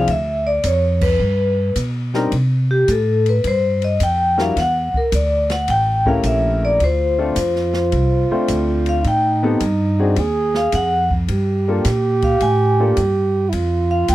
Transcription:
0.07 upright bass D2, vibraphone E5, kick, ride
0.47 vibraphone D5
0.64 upright bass F2, vibraphone C#5, kick, hi-hat pedal, ride
1.01 vibraphone B4, kick, crash
1.20 upright bass G2
1.76 upright bass B2, kick, hi-hat pedal, ride
2.14 upright piano G3 C4 D4 D#4 A#4, snare
2.32 upright bass C3, kick, ride
2.71 vibraphone G4
2.88 upright bass A2, vibraphone A4, kick, hi-hat pedal, ride
3.26 vibraphone B4, ride
3.44 upright bass G2, vibraphone C5, kick, ride
3.82 vibraphone D#5, ride
4.00 upright bass F2, vibraphone G5, kick, hi-hat pedal, ride
4.38 upright piano G3 D4 E4 F#4 A#4, vibraphone F5, snare
4.56 upright bass E2, vibraphone F#5, kick, snare, ride
4.94 vibraphone A#4, muted upright bass stroke, kick
5.12 upright bass D2, vibraphone D5, kick, hi-hat pedal, ride
5.50 vibraphone F#5, snare, ride
5.68 upright bass A1, vibraphone G5, kick, ride
6.06 upright piano A3 C#4 E4 G4 A#4, vibraphone F5, kick
6.23 upright bass A#1, vibraphone E5, kick, hi-hat pedal, ride
6.65 vibraphone D5
6.80 upright bass D2, trombone F4, vibraphone C5, kick, ride
7.18 upright piano A3 C4 D4 F4 A4
7.36 upright bass F2, kick, hi-hat pedal, ride
7.55 snare
7.74 snare
7.92 upright bass C2, kick, ride
8.30 upright piano A3 C4 D4 F4 C5, muted upright bass stroke
8.48 upright bass D2, kick, hi-hat pedal, ride
8.86 vibraphone F5, ride
9.04 upright bass A2, trombone D#4, vibraphone G5, kick, ride
9.43 upright piano B3 C4 D#4 G4 A4
9.60 upright bass G2, kick, hi-hat pedal, ride
9.99 upright piano C4 D4 D#4 F#4 G#4
10.16 upright bass D#2, trombone G#4, kick, ride
10.55 vibraphone F5, snare
10.72 upright bass F2, vibraphone F#5, kick, hi-hat pedal, ride
11.11 kick
11.28 upright bass G2, trombone G4, kick, ride
11.68 upright piano A#3 D4 F4 G4 A4
11.85 upright bass A#2, kick, snare, hi-hat pedal, ride
12.22 vibraphone F5, kick, ride
12.40 upright bass A2, vibraphone G#5, kick, ride
12.80 upright piano A#3 D4 F4 G4 A4
12.97 upright bass G2, kick, hi-hat pedal, ride
13.49 upright bass F2, trombone E4 F4, kick, ride
13.91 vibraphone F5
14.08 upright bass D#2, vibraphone G5, kick, hi-hat pedal, ride

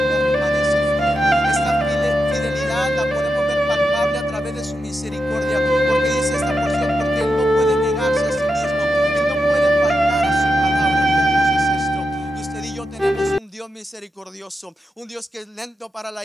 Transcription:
Already playing: cello D2, horsehead fiddle C5
0.34 horsehead fiddle D5
1.01 horsehead fiddle F5
1.18 horsehead fiddle G5
1.32 horsehead fiddle F5
1.44 horsehead fiddle G5
1.56 horsehead fiddle F5
1.68 horsehead fiddle F5
1.80 horsehead fiddle D5
2.31 horsehead fiddle C5
3.11 horsehead fiddle D5
3.97 cello D2
5.12 horsehead fiddle C5
6.34 horsehead fiddle D5
6.42 horsehead fiddle F5
6.50 horsehead fiddle D5
6.57 horsehead fiddle F5
6.66 horsehead fiddle D5
6.74 horsehead fiddle F5
6.82 horsehead fiddle D5
6.89 horsehead fiddle F5
7.00 horsehead fiddle D5
7.21 horsehead fiddle A4
8.01 horsehead fiddle C5
8.16 horsehead fiddle D5
8.29 horsehead fiddle C5
8.40 horsehead fiddle D5
8.45 cello D2, horsehead fiddle F5
8.64 horsehead fiddle D5
9.38 horsehead fiddle D5
9.90 horsehead fiddle F5
10.23 horsehead fiddle G5
12.92 cello D2
13.00 horsehead fiddle G4
13.17 horsehead fiddle G4
13.29 horsehead fiddle G4

